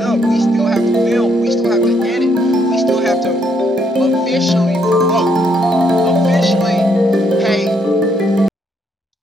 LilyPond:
<<
  \new Staff \with { instrumentName = "Kalimba" } { \time 12/8 \key g \dorian \tempo 4. = 113 << { g'8 r4. bes'8 e''4. r4 bes'4~ | bes'8 r8 a''4 c''8 f''4 a''4. c''4~ | c''8 r8. bes''16 c'''16 d'''16 c'''16 bes''16 a''16 g''16 a''16 bes''16 g''16 f''16 e''16 f''16 e''16 f''16 e''16 d''16 c''16 bes'16 | c''16 bes'8 r16 e''4 g'8 c''4 e''4. g'4 | } \\ { g8 bes4 r8 f'4 bes4 r8 f'4 bes8~ | bes8 c'4 r8 g'4 c'4 r8 g'4 c'8~ | c'8 f4 r8 c'4 f4 r8 c'4 f8~ | f8 g4 r8 d'4 g4 r8 d'4 g8 | } >> }
  \new Staff \with { instrumentName = "Marimba" } { \time 12/8 \key g \dorian << { e''8 a''8 g''4. r8 bes'4 c''8 d''4 g''8~ | g''8 bes''8 a''4. r8 c''4 d''8 e''4 a''8~ | a''8 e''8 d''4. r8 f'4. a'4 d''8~ | d''8 f''8 e''4. r8 g'4 a'8 bes'4 e''8 | } \\ { bes4 r8 d''4 bes'4 r8 f'4 bes4 | c'4 r8 e''4 c''4 r8 g'4 c'4 | f4 r8 a'4 f'4 r8 c'4 f4 | g4 r8 bes'4 g'4 r8 d'4 g4 | } >> }
>>